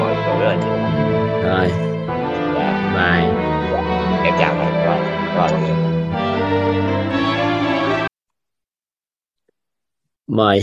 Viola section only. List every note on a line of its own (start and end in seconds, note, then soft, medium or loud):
0.04 0.12 A3 medium
0.29 0.55 F3 medium
0.55 1.80 A3 medium
2.08 2.13 E3 medium
2.21 2.59 F3 medium
2.60 2.97 B3 medium
2.97 3.10 A3 medium
3.11 3.35 A3 medium
3.36 3.44 F#3 medium
3.62 3.70 F#3 medium
3.87 4.11 A3 medium
4.12 4.37 G3 medium
4.37 4.61 F3 medium
4.64 5.85 G3 medium
6.12 6.35 A#3 medium
6.36 6.87 D4 medium
6.86 7.11 E4 medium
7.12 7.37 E4 medium
7.38 7.63 F4 medium
7.62 7.88 E4 medium
7.87 8.08 G4 medium